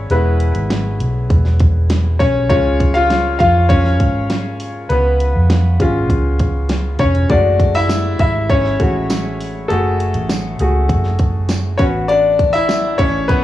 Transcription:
Already playing: grand piano G#3 B3 C#4 E4 C#5 E5
0.10 fingered electric bass E1, grand piano G#3 B3 E4 B4, closed hi-hat
0.40 closed hi-hat
0.55 fingered electric bass G#1, closed hi-hat
0.70 snare, closed hi-hat
1.00 fingered electric bass B1, closed hi-hat
1.30 fingered electric bass E1, kick, closed hi-hat
1.45 snare
1.59 kick, closed hi-hat
1.90 snare, closed hi-hat
2.19 fingered electric bass B1, grand piano C#4 C#5, kick, open hi-hat
2.49 fingered electric bass C#2, grand piano G#3 C#4 F4 C#5, kick, closed hi-hat
2.80 kick, closed hi-hat
2.94 grand piano F4 F5, closed hi-hat
3.10 snare, closed hi-hat
3.39 fingered electric bass F2, grand piano F4 F5, kick, closed hi-hat
3.69 grand piano C#4 C#5, kick, closed hi-hat
3.85 snare
4.00 fingered electric bass G#2, kick, closed hi-hat
4.30 snare, closed hi-hat
4.60 open hi-hat
4.89 fingered electric bass C#2, grand piano B3 B4, closed hi-hat
5.20 closed hi-hat
5.36 fingered electric bass F2
5.50 snare, closed hi-hat
5.80 fingered electric bass G#1, grand piano G#3 C#4 F4, kick, closed hi-hat
6.09 fingered electric bass C#2, kick, closed hi-hat
6.39 kick, closed hi-hat
6.69 snare, closed hi-hat
6.99 fingered electric bass F1, grand piano C#4 C#5, kick, open hi-hat
7.15 closed hi-hat
7.30 fingered electric bass F#1, grand piano G#3 A3 D4 F#4 D5, kick, closed hi-hat
7.60 kick, closed hi-hat
7.75 grand piano E4 E5, closed hi-hat
7.90 snare, closed hi-hat, tambourine
8.19 fingered electric bass G#1, grand piano E4 E5, kick, closed hi-hat
8.50 grand piano C#4 C#5, kick, closed hi-hat
8.65 snare
8.80 fingered electric bass A1, grand piano G#3 A3 F#4, kick, closed hi-hat
9.10 snare, closed hi-hat, tambourine
9.40 open hi-hat
9.68 fingered electric bass F#1, grand piano A3 F#4 G#4 A4, closed hi-hat
10.00 closed hi-hat
10.14 fingered electric bass A1, closed hi-hat
10.29 snare, closed hi-hat, tambourine
10.59 fingered electric bass C#2, grand piano A3 F#4 G#4, closed hi-hat
10.89 fingered electric bass F#1, kick, closed hi-hat
11.04 snare
11.19 kick, closed hi-hat
11.49 snare, closed hi-hat, tambourine
11.78 fingered electric bass A1, grand piano B3 C#4 F#4 C#5, kick, open hi-hat
12.08 grand piano D4 D5, closed hi-hat
12.39 kick, closed hi-hat
12.53 grand piano E4 E5, closed hi-hat
12.69 snare, closed hi-hat, tambourine
12.98 fingered electric bass A1, grand piano C#4 C#5, kick, closed hi-hat
13.28 grand piano B3 B4, kick, closed hi-hat

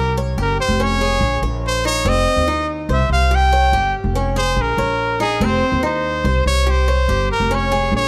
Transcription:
Already playing: upright bass C2, cuban tres G4, trumpet A#4
0.17 cuban tres C#5
0.38 upright bass G1, cuban tres G4, trumpet A#4
0.60 trumpet C5
0.68 upright bass F1
0.80 cuban tres C#4, trumpet C#5
1.01 cuban tres G#4
1.21 upright bass A#1
1.42 upright bass A#1, cuban tres C#5
1.67 trumpet C5
1.85 cuban tres D#4, trumpet C#5
2.05 upright bass F1, cuban tres C4, trumpet D#5
2.36 upright bass D#2
2.48 cuban tres D#4
2.89 upright bass C2, cuban tres C5
2.93 trumpet E5
3.10 upright bass C2, trumpet F5
3.31 cuban tres G4, trumpet G5
3.53 cuban tres C#5
3.72 upright bass G1, cuban tres G4
4.04 upright bass F1
4.16 cuban tres C#4
4.36 cuban tres G#4, trumpet C5
4.56 upright bass A#1
4.61 trumpet A#4
4.78 upright bass A#1, cuban tres C#5
5.20 cuban tres D#4, trumpet G#4
5.41 upright bass F1, cuban tres C4, trumpet C5
5.72 upright bass D#2
5.83 cuban tres D#4, trumpet C5
6.24 upright bass C2, cuban tres C5
6.46 upright bass C2, trumpet C#5
6.67 cuban tres G4, trumpet C5
6.88 cuban tres C#5
7.08 upright bass G1, cuban tres G4
7.32 trumpet A#4
7.40 upright bass F1
7.51 cuban tres C#4, trumpet C#5
7.72 cuban tres G#4
7.92 upright bass A#1
7.97 trumpet C#5

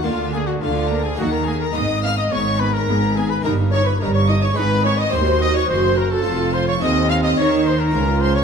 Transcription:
0.03 double bass section D2, cello section D3, harpsichord D3 A#3 F4, viola section A#3, trumpet F4, violin section F4 F5
0.33 viola section A#3, violin section G#4 G#5, trumpet G#4
0.47 violin section F#4 F#5, trumpet F#4
0.61 double bass section D2, cello section D3, harpsichord D3, viola section A#3, violin section F4 F5, trumpet F4
0.90 viola section A#3, violin section A#4 A#5, trumpet A#4
1.04 violin section G#4 G#5, trumpet G#4
1.14 harpsichord A#3 D#4
1.18 double bass section D#2, cello section D#3, harpsichord D#3, viola section A#3, trumpet F#4, violin section F#4 F#5
1.32 trumpet A#4, violin section A#4 A#5
1.46 viola section A#3, trumpet G#4, violin section G#4 G#5
1.60 trumpet A#4, violin section A#4 A#5
1.71 harpsichord B3 D#4, trumpet D#5
1.75 double bass section G#1, harpsichord G#2, cello section G#2, viola section B3, violin section D#5 D#6
2.03 viola section B3, trumpet F5, violin section F5 F6
2.18 trumpet D#5, violin section D#5 D#6
2.31 double bass section G#1, harpsichord G#2, cello section G#2, viola section B3, trumpet C#5, violin section C#5 C#6
2.60 viola section B3, violin section B4 B5, trumpet B4
2.74 violin section A#4 A#5, trumpet A#4
2.88 double bass section G#1, cello section G#2, harpsichord G#2, viola section B3
3.16 viola section B3, violin section G#4 G#5, trumpet G#4
3.30 trumpet B4, violin section B4 B5
3.41 double bass section G1, cello section G2, harpsichord A#3 D#4, viola section D#4, violin section A#4 A#5, trumpet A#4
3.45 harpsichord G2
3.72 viola section D#4, violin section C#5 C#6, trumpet C#5
3.86 violin section B4 B5, trumpet B4
4.00 double bass section G1, cello section G2, harpsichord G2, viola section D#4, violin section A#4 A#5, trumpet A#4
4.14 violin section C#5 C#6, trumpet C#5
4.28 viola section D#4, trumpet D#5, violin section D#5 D#6
4.43 trumpet C#5, violin section C#5 C#6
4.53 harpsichord G#3 D#4, viola section D#4, trumpet B4, violin section B4 B5
4.57 double bass section G#1, cello section G#2, harpsichord G#2
4.85 viola section D#4, violin section C#5 C#6, trumpet C#5
4.99 trumpet D#5, violin section D#5 D#6
5.09 harpsichord C4 D#4 F#4, viola section F#4, trumpet C5, violin section C5 C6
5.13 double bass section D#2, cello section D#2, harpsichord D#2
5.41 trumpet D#5, violin section D#5 D#6
5.55 trumpet C#5, violin section C#5 C#6
5.69 double bass section F#1, harpsichord F#2, cello section F#2, violin section C5 C6, trumpet C5
5.97 violin section A#4 A#5, trumpet A#4
6.12 violin section A4 A5, trumpet A4
6.22 double bass section F1, harpsichord C4 F4, viola section F4
6.26 cello section F2, harpsichord F2
6.54 violin section C5 C6, trumpet C5
6.67 trumpet C#5, violin section C#5 C#6
6.78 double bass section D#2, cello section D#2, harpsichord A3 C4 F4, viola section C4, violin section D#5, trumpet D#5
6.83 harpsichord D#2, violin section D#6
7.10 violin section F5 F6, trumpet F5
7.23 trumpet D#5, violin section D#5 D#6
7.38 double bass section D#2, harpsichord D#3, cello section D#3, viola section D#4, trumpet C#5, violin section C#5 C#6
7.66 trumpet C5, violin section C5 C6
7.79 trumpet A#4, violin section A#4 A#5
7.90 double bass section C#2, harpsichord A#3 F4, viola section F4
7.95 cello section C#2, harpsichord C#2
8.21 trumpet C5, violin section C5 C6
8.35 trumpet C#5, violin section C#5 C#6

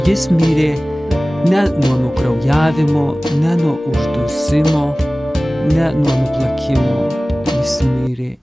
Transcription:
Already playing: synth keys A3 D4 F4 C5, soft synth lead C5
0.05 fingered electric bass C2, steel-string acoustic guitar C4 D4 A4, kick, closed hi-hat
0.39 fingered electric bass C2, steel-string acoustic guitar F3 C4 D4 A4, soft synth lead A4, snare, closed hi-hat
0.61 closed hi-hat
0.75 fingered electric bass D2, steel-string acoustic guitar C4 D4 A4, closed hi-hat
1.09 fingered electric bass G1, steel-string acoustic guitar G2 D3 F3 A#3 D4 A#4, synth keys G3 D4 F4, kick, closed hi-hat
1.13 synth keys A#4, soft synth lead D5
1.45 steel-string acoustic guitar F3 A#3 D4 A#4, closed hi-hat
1.66 fingered electric bass G1, kick, closed hi-hat
1.81 fingered electric bass D2, steel-string acoustic guitar F3 A#3 D4 A#4, soft synth lead C5, snare, closed hi-hat
2.16 fingered electric bass C2, steel-string acoustic guitar F3 A#3 D4 A#4, kick, closed hi-hat
2.47 soft synth lead C5
2.53 fingered electric bass A#1, steel-string acoustic guitar G2 D3 F3 A#3 D4 A#4, soft synth lead A#4, kick, closed hi-hat
2.87 fingered electric bass G1, steel-string acoustic guitar F3 A#3 D4 A#4, closed hi-hat
3.22 steel-string acoustic guitar F3 A#3 D4 A#4, soft synth lead A#4, snare, closed hi-hat
3.58 steel-string acoustic guitar F3 A#3 D4 A#4, closed hi-hat
3.92 fingered electric bass D2, steel-string acoustic guitar D3 F3 C4 D4 A4, synth keys A3 D4 F4, soft synth lead D5, kick, closed hi-hat
3.97 synth keys C5
4.28 steel-string acoustic guitar C4 D4 A4, closed hi-hat
4.48 fingered electric bass D2, kick, closed hi-hat
4.64 steel-string acoustic guitar F3 C4 D4 A4, snare, closed hi-hat
4.99 fingered electric bass C2, steel-string acoustic guitar C4 D4 A4, soft synth lead D5, kick, closed hi-hat
5.34 fingered electric bass A1, steel-string acoustic guitar D3 F3 C4 D4 A4, soft synth lead C5, kick, closed hi-hat
5.70 fingered electric bass C2, steel-string acoustic guitar C4 D4 A4, kick, closed hi-hat
6.04 fingered electric bass C2, steel-string acoustic guitar F3 C4 D4 A4, soft synth lead E5, snare, closed hi-hat
6.26 closed hi-hat
6.40 fingered electric bass D2, steel-string acoustic guitar C4 D4 A4, closed hi-hat
6.73 fingered electric bass G1, steel-string acoustic guitar G2 D3 F3 A#3 D4 A#4, synth keys G3 D4 F4, soft synth lead D5, kick, closed hi-hat
6.78 synth keys A#4
7.10 steel-string acoustic guitar F3 A#3 D4 A#4, closed hi-hat
7.30 fingered electric bass G1, kick
7.45 fingered electric bass D2, steel-string acoustic guitar F3 A#3 D4 A#4, soft synth lead D5, snare, closed hi-hat
7.79 fingered electric bass C2, steel-string acoustic guitar F3 A#3 D4 A#4, soft synth lead A#4, kick, closed hi-hat

